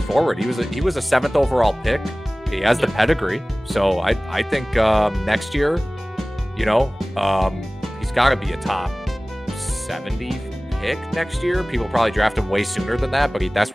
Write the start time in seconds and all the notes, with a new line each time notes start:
Already playing: E2 A4 C5 F#5 C6
0.00 F#3 A3 C4 F#4 A4 C5
0.10 snare
0.20 B2 A3 C4 F#4 A4
0.40 F#3 A3 C4 F#4 G4 B4, snare
0.44 F#4
0.51 snare
0.61 D2 A3 C4 D4 F#4, snare
0.71 snare
0.81 E2 B3 E4, kick, closed hi-hat
1.03 E4 G4, closed hi-hat
1.22 B1 G4 A4 B4, snare, closed hi-hat
1.43 E2 F#4 A4, kick, closed hi-hat
1.64 E3 G4 B4, kick, closed hi-hat
1.84 E2 D4 F#4 G4, kick, snare, closed hi-hat
2.05 E4 G4, snare, closed hi-hat
2.26 E4, kick, closed hi-hat
2.46 B1 D#4 F#4, kick, closed hi-hat
2.67 F#4 A4, closed hi-hat
2.87 F#1 F#4 B4, snare, closed hi-hat
3.08 B1 F#4 A4, kick, closed hi-hat
3.29 B2 F#4 B4, closed hi-hat
3.49 B1 F#4 A4, kick, closed hi-hat
3.69 B1 D#4 G4, snare, closed hi-hat
3.90 D#2 D#4 F#4, closed hi-hat
4.11 E2 B3 E4 G4, kick, closed hi-hat
4.32 E4 G4, closed hi-hat
4.52 B1 G4 B4, snare, closed hi-hat
4.73 E2 F#4 A4 D5, kick, closed hi-hat
4.94 E3 G4 B4, kick, closed hi-hat
5.14 E2 E4 G4, kick, closed hi-hat
5.35 G4 B4, snare, closed hi-hat
5.56 G4, kick, closed hi-hat
5.76 F#2 F#4 A4, kick, closed hi-hat
5.97 G4 B4, closed hi-hat
6.18 C2 A4 C5, snare, closed hi-hat
6.38 F#2 G4 B4, kick, closed hi-hat
6.59 F#3 A4 C5, kick, closed hi-hat
6.80 F#2 F#4 A4, kick, closed hi-hat
7.00 F#2 C4 G4, snare, closed hi-hat
7.21 F#1 D4 F#4, open hi-hat
7.41 G1 G2 D3 F3 G3 B3 D4 F4 G4, kick, closed hi-hat
7.61 F3 G3 B3 E4 G4, closed hi-hat
7.82 D2 G4 A4 B4, snare, closed hi-hat
8.03 B1 F3 G3 B3 F4 G4 A4 B4, kick, closed hi-hat
8.23 G2 D3 F3 G3 B3 G4 B4, kick, closed hi-hat
8.43 D2 F3 G3 B3 E4 G4 A4, kick, snare, closed hi-hat
8.64 F3 G3 B3 F4 G4 A4 B4, snare, closed hi-hat
8.86 F3 G3 B3 G4 D5, kick, closed hi-hat
9.06 C2 C3 E3 G3 B3 E4 G4 C5, kick, closed hi-hat
9.27 G3 B3 E4 G4 B4, closed hi-hat
9.47 G1 E3 G3 B3 G4 A4 C5, snare, closed hi-hat
9.51 E4
9.68 C2 G3 B3 E4 G4 B4 C5, kick, closed hi-hat
9.89 C3 E3 G3 B3 E4 G4 C5, closed hi-hat
10.09 C2 G3 B3 E4 F#4 A4, kick, snare, closed hi-hat
10.29 C2 E3 G3 B3 E4 G4, snare, closed hi-hat
10.50 D2 G3 B3 C4 E4, closed hi-hat
10.71 E2 B2 E3 G3 B3 D4 E4 G4, kick, closed hi-hat
10.91 E3 G3 D4 E4 G4 A4, closed hi-hat
11.12 E3 G3 D4 E4 G4 B4, snare, closed hi-hat
11.32 B2 E3 G3 D4 E4 F#4 A4 C5, kick, closed hi-hat
11.53 E2 B2 E3 G3 D4 E4 G4 B4, kick, closed hi-hat
11.73 E2 E3 G3 D4 E4 G4 A4, kick, closed hi-hat
11.94 E3 G3 D4 E4 G4 B4, snare, closed hi-hat
12.15 E3 G3 D4 E4 B4, kick, closed hi-hat
12.36 F#2 F#3 A3 C4 F#4 A4, kick, closed hi-hat
12.57 A3 C4 F#4 G4 B4, closed hi-hat
12.77 C2 F#3 A3 C4 F#4 A4 C5, snare, closed hi-hat
12.98 F#2 A3 C4 F#4 G4 B4, kick, closed hi-hat
13.19 F#3 A3 C4 F#4 A4 C5, kick, closed hi-hat
13.39 F#2 A3 C4 F#4 A4, kick, closed hi-hat
13.60 F#3 A3 C4 F#4 G4